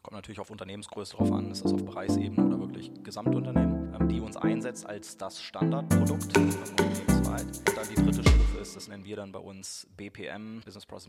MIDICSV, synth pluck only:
0, 0, Header, 1, 2, 480
1, 0, Start_track
1, 0, Key_signature, 0, "major"
1, 0, Tempo, 588235
1, 982, Time_signature, 4, 2, 24, 8
1, 7493, End_track
2, 0, Start_track
2, 0, Title_t, "Synth pluck"
2, 0, Program_c, 0, 84
2, 979, Note_on_c, 0, 43, 92
2, 981, Note_on_c, 0, 57, 80
2, 982, Note_on_c, 0, 59, 84
2, 983, Note_on_c, 0, 62, 88
2, 984, Note_on_c, 0, 65, 101
2, 1315, Note_off_c, 0, 43, 0
2, 1316, Note_off_c, 0, 57, 0
2, 1317, Note_off_c, 0, 59, 0
2, 1317, Note_off_c, 0, 62, 0
2, 1318, Note_off_c, 0, 65, 0
2, 1345, Note_on_c, 0, 43, 77
2, 1346, Note_on_c, 0, 57, 69
2, 1347, Note_on_c, 0, 59, 67
2, 1348, Note_on_c, 0, 62, 69
2, 1350, Note_on_c, 0, 65, 80
2, 1501, Note_off_c, 0, 43, 0
2, 1502, Note_off_c, 0, 57, 0
2, 1503, Note_off_c, 0, 59, 0
2, 1503, Note_off_c, 0, 62, 0
2, 1504, Note_off_c, 0, 65, 0
2, 1700, Note_on_c, 0, 43, 71
2, 1701, Note_on_c, 0, 57, 66
2, 1702, Note_on_c, 0, 59, 66
2, 1704, Note_on_c, 0, 62, 67
2, 1705, Note_on_c, 0, 65, 82
2, 1863, Note_off_c, 0, 43, 0
2, 1864, Note_off_c, 0, 57, 0
2, 1864, Note_off_c, 0, 59, 0
2, 1865, Note_off_c, 0, 62, 0
2, 1866, Note_off_c, 0, 65, 0
2, 1939, Note_on_c, 0, 48, 93
2, 1940, Note_on_c, 0, 55, 83
2, 1941, Note_on_c, 0, 59, 86
2, 1942, Note_on_c, 0, 62, 86
2, 1944, Note_on_c, 0, 64, 102
2, 2605, Note_off_c, 0, 48, 0
2, 2606, Note_off_c, 0, 55, 0
2, 2606, Note_off_c, 0, 59, 0
2, 2607, Note_off_c, 0, 62, 0
2, 2607, Note_off_c, 0, 64, 0
2, 2659, Note_on_c, 0, 48, 73
2, 2660, Note_on_c, 0, 55, 69
2, 2661, Note_on_c, 0, 59, 69
2, 2662, Note_on_c, 0, 62, 68
2, 2664, Note_on_c, 0, 64, 83
2, 2882, Note_off_c, 0, 48, 0
2, 2883, Note_off_c, 0, 55, 0
2, 2883, Note_off_c, 0, 59, 0
2, 2884, Note_off_c, 0, 62, 0
2, 2884, Note_off_c, 0, 64, 0
2, 2899, Note_on_c, 0, 38, 89
2, 2901, Note_on_c, 0, 53, 85
2, 2902, Note_on_c, 0, 57, 83
2, 2903, Note_on_c, 0, 60, 88
2, 2904, Note_on_c, 0, 64, 105
2, 3236, Note_off_c, 0, 38, 0
2, 3236, Note_off_c, 0, 53, 0
2, 3237, Note_off_c, 0, 57, 0
2, 3237, Note_off_c, 0, 60, 0
2, 3238, Note_off_c, 0, 64, 0
2, 3264, Note_on_c, 0, 38, 75
2, 3266, Note_on_c, 0, 53, 67
2, 3267, Note_on_c, 0, 57, 70
2, 3268, Note_on_c, 0, 60, 67
2, 3269, Note_on_c, 0, 64, 81
2, 3421, Note_off_c, 0, 38, 0
2, 3422, Note_off_c, 0, 53, 0
2, 3422, Note_off_c, 0, 57, 0
2, 3423, Note_off_c, 0, 60, 0
2, 3424, Note_off_c, 0, 64, 0
2, 3619, Note_on_c, 0, 52, 72
2, 3621, Note_on_c, 0, 57, 67
2, 3623, Note_on_c, 0, 60, 64
2, 3625, Note_on_c, 0, 64, 84
2, 3783, Note_off_c, 0, 52, 0
2, 3784, Note_off_c, 0, 57, 0
2, 3785, Note_off_c, 0, 60, 0
2, 3785, Note_off_c, 0, 64, 0
2, 4579, Note_on_c, 0, 52, 74
2, 4581, Note_on_c, 0, 57, 68
2, 4583, Note_on_c, 0, 60, 71
2, 4584, Note_on_c, 0, 64, 80
2, 4802, Note_off_c, 0, 52, 0
2, 4803, Note_off_c, 0, 57, 0
2, 4804, Note_off_c, 0, 60, 0
2, 4804, Note_off_c, 0, 64, 0
2, 4820, Note_on_c, 0, 43, 97
2, 4821, Note_on_c, 0, 53, 86
2, 4822, Note_on_c, 0, 57, 83
2, 4823, Note_on_c, 0, 59, 85
2, 4825, Note_on_c, 0, 62, 104
2, 5156, Note_off_c, 0, 43, 0
2, 5157, Note_off_c, 0, 53, 0
2, 5157, Note_off_c, 0, 57, 0
2, 5158, Note_off_c, 0, 59, 0
2, 5158, Note_off_c, 0, 62, 0
2, 5184, Note_on_c, 0, 43, 75
2, 5186, Note_on_c, 0, 53, 71
2, 5187, Note_on_c, 0, 57, 72
2, 5189, Note_on_c, 0, 59, 67
2, 5190, Note_on_c, 0, 62, 84
2, 5341, Note_off_c, 0, 43, 0
2, 5342, Note_off_c, 0, 53, 0
2, 5343, Note_off_c, 0, 57, 0
2, 5343, Note_off_c, 0, 59, 0
2, 5344, Note_off_c, 0, 62, 0
2, 5540, Note_on_c, 0, 43, 72
2, 5541, Note_on_c, 0, 53, 68
2, 5542, Note_on_c, 0, 57, 64
2, 5543, Note_on_c, 0, 59, 64
2, 5544, Note_on_c, 0, 62, 82
2, 5703, Note_off_c, 0, 43, 0
2, 5703, Note_off_c, 0, 53, 0
2, 5704, Note_off_c, 0, 57, 0
2, 5705, Note_off_c, 0, 59, 0
2, 5705, Note_off_c, 0, 62, 0
2, 5779, Note_on_c, 0, 36, 94
2, 5780, Note_on_c, 0, 52, 84
2, 5782, Note_on_c, 0, 55, 83
2, 5783, Note_on_c, 0, 59, 87
2, 5785, Note_on_c, 0, 62, 100
2, 6445, Note_off_c, 0, 36, 0
2, 6446, Note_off_c, 0, 52, 0
2, 6447, Note_off_c, 0, 55, 0
2, 6447, Note_off_c, 0, 59, 0
2, 6448, Note_off_c, 0, 62, 0
2, 6501, Note_on_c, 0, 36, 76
2, 6502, Note_on_c, 0, 52, 71
2, 6503, Note_on_c, 0, 55, 69
2, 6504, Note_on_c, 0, 59, 70
2, 6505, Note_on_c, 0, 62, 82
2, 6723, Note_off_c, 0, 36, 0
2, 6723, Note_off_c, 0, 52, 0
2, 6724, Note_off_c, 0, 55, 0
2, 6725, Note_off_c, 0, 59, 0
2, 6725, Note_off_c, 0, 62, 0
2, 7493, End_track
0, 0, End_of_file